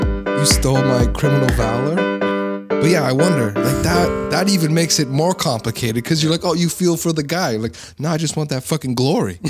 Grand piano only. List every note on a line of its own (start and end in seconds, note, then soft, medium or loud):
0.00 0.17 G3 medium
0.00 0.17 D4 medium
0.00 0.17 B4 loud
0.26 0.58 G3 medium
0.26 0.58 D4 medium
0.26 0.58 B4 medium
0.75 1.07 G3 medium
0.75 1.07 D4 medium
0.75 1.07 B4 loud
1.24 1.47 G3 medium
1.24 1.48 D4 medium
1.24 1.48 B4 medium
1.61 1.84 G3 medium
1.61 1.84 D4 medium
1.61 1.84 B4 loud
1.97 2.13 G3 medium
1.97 2.13 D4 medium
1.97 2.13 B4 medium
2.21 2.53 G3 medium
2.21 2.53 D4 medium
2.21 2.53 B4 medium
2.70 3.02 G3 medium
2.70 3.02 D4 medium
2.70 3.02 A4 medium
3.19 3.43 G3 medium
3.19 3.43 D4 medium
3.19 3.43 B4 medium
3.56 3.79 G3 medium
3.56 3.79 D4 medium
3.56 3.80 E4 medium
3.91 7.82 G3 medium
3.91 7.84 C4 medium
3.91 7.86 A4 medium